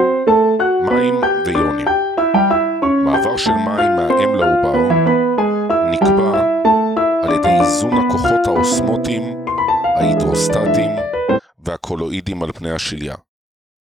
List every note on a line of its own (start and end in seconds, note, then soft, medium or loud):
0.00 0.21 C4 medium
0.00 0.21 C5 medium
0.00 0.21 C6 medium
0.27 0.53 A3 medium
0.27 0.53 A4 medium
0.27 0.53 A5 medium
0.59 0.85 F#4 medium
0.59 0.85 F#5 medium
0.59 0.86 F#6 medium
0.90 1.17 B3 medium
0.90 1.17 B4 medium
0.90 1.17 B5 medium
1.22 1.48 G4 medium
1.22 1.49 G5 medium
1.22 1.49 G6 medium
1.55 1.81 D4 medium
1.55 1.81 D5 medium
1.55 1.81 D6 medium
1.86 2.12 G4 medium
1.86 2.13 G5 medium
1.86 2.13 G6 medium
2.17 2.31 E4 medium
2.17 2.31 E5 medium
2.17 2.31 E6 medium
2.34 2.47 G3 medium
2.34 2.47 G4 medium
2.34 2.47 G5 medium
2.50 2.76 E4 medium
2.50 2.76 E5 medium
2.50 2.77 E6 medium
2.82 3.08 C#4 medium
2.82 3.08 C#5 medium
2.82 3.09 C#6 medium
3.13 3.40 G4 medium
3.13 3.40 G5 medium
3.13 3.40 G6 medium
3.46 3.72 A3 medium
3.46 3.72 A4 medium
3.46 3.72 A5 medium
3.78 4.04 F4 medium
3.78 4.04 F5 medium
3.78 4.04 F6 medium
4.09 4.36 C4 medium
4.09 4.36 C5 medium
4.09 4.36 C6 medium
4.41 4.68 F4 medium
4.41 4.68 F5 medium
4.41 4.68 F6 medium
4.73 4.87 B3 medium
4.73 4.87 B4 medium
4.73 4.87 B5 medium
4.90 5.03 E3 medium
4.90 5.03 E4 medium
4.90 5.03 E5 medium
5.06 5.32 B3 medium
5.06 5.32 B4 medium
5.06 5.33 B5 medium
5.38 5.64 G#3 medium
5.38 5.64 G#4 medium
5.38 5.64 G#5 medium
5.69 5.96 E4 medium
5.69 5.96 E5 medium
5.69 5.96 E6 medium
6.01 6.27 G3 medium
6.01 6.28 G4 medium
6.01 6.28 G5 medium
6.33 6.59 E4 medium
6.33 6.60 E5 medium
6.33 6.60 E6 medium
6.65 6.91 A3 medium
6.65 6.91 A4 medium
6.65 6.91 A5 medium
6.96 7.23 E4 medium
6.96 7.23 E5 medium
6.96 7.23 E6 medium
7.28 7.41 D4 medium
7.28 7.42 D5 medium
7.28 7.42 D6 medium
7.44 7.57 F3 medium
7.44 7.58 F4 medium
7.44 7.58 F5 medium
7.60 7.87 D4 medium
7.60 7.87 D5 medium
7.60 7.87 D6 medium
7.92 8.19 B3 medium
7.92 8.19 B4 medium
7.92 8.19 B5 medium
8.24 8.51 F4 medium
8.24 8.51 F5 medium
8.24 8.51 F6 medium
8.55 8.69 B3 medium
8.55 8.69 B4 medium
8.55 8.69 B5 medium
8.71 9.96 C3 medium
8.71 9.96 B3 soft
8.71 9.96 E4 medium
9.47 9.58 C6 medium
9.58 9.68 B5 medium
9.68 9.84 A5 medium
9.84 10.00 F5 medium
10.00 10.64 E3 medium
10.00 10.65 G#3 medium
10.00 10.65 D4 medium
10.00 10.16 E5 medium
10.17 10.32 G#4 medium
10.33 10.48 B4 medium
10.50 10.65 D5 medium
10.65 10.79 E3 medium
10.65 10.80 G#3 soft
10.65 10.80 D4 medium
10.65 10.95 E5 medium
10.97 11.13 D5 medium
11.13 11.29 B4 medium
11.28 11.40 A2 medium
11.28 11.40 G3 soft
11.28 11.40 C4 medium
11.28 11.40 C5 medium